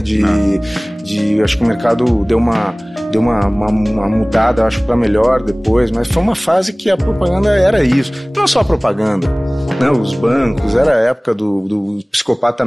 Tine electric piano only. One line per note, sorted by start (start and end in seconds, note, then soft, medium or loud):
0.28 1.59 F3 medium
0.28 1.59 A#3 medium
0.28 1.15 D#4 medium
0.28 1.21 D#5 loud
1.17 1.60 C#4 medium
1.17 1.59 C#5 medium
1.63 2.04 F3 soft
1.63 2.04 A#3 soft
1.63 2.04 D#4 medium
1.63 2.94 F4 medium
1.63 3.01 F5 loud
2.96 3.83 D#4 medium
2.96 3.89 D#5 medium
3.42 4.27 G#3 medium
3.42 4.28 A#3 medium
3.42 4.28 F4 medium
3.85 4.12 C#4 medium
3.85 4.11 C#5 medium
4.12 4.72 C#4 medium
4.12 4.74 C#5 medium
4.30 5.16 A3 medium
4.30 5.17 D#4 medium
4.30 5.17 C5 medium
4.75 5.20 C#4 soft
4.75 6.51 C#5 medium
5.21 5.84 G#3 soft
5.21 5.84 C#4 medium
5.21 5.84 F#4 medium
6.98 8.57 C#3 medium
6.98 8.58 C#4 medium
6.98 8.58 F4 medium
6.98 8.59 A#4 medium
6.98 8.59 D#5 loud
9.22 9.63 C#3 medium
9.22 9.63 C#4 medium
9.22 9.64 F4 medium
9.22 9.64 A#4 medium
9.22 9.65 D#5 loud
9.67 10.48 C#3 medium
9.67 10.48 C#4 medium
9.67 10.49 F4 medium
9.67 10.49 A#4 medium
9.67 10.50 C5 loud
10.57 10.91 F#3 medium
10.57 10.91 C#4 medium
10.57 10.91 G#4 medium
10.57 10.91 A#4 medium
10.57 10.91 F5 loud